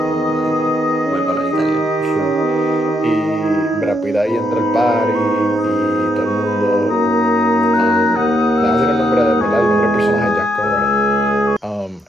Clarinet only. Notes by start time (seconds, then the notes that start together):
Already playing: G#4
0.16 G#4
1.52 G4
3.36 E4
4.28 D#4
5.60 D#4
6.91 D#4
8.17 D#4
9.41 G#4
10.63 G#4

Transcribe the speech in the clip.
por un ratito y vuelve a hablar italiano. Sí. Y Brad Pitt ahí entra al party y todo el mundo. Um, déjame decir el nombre, de, ¿verdad? El nombre del personaje Jack Conrad. Um,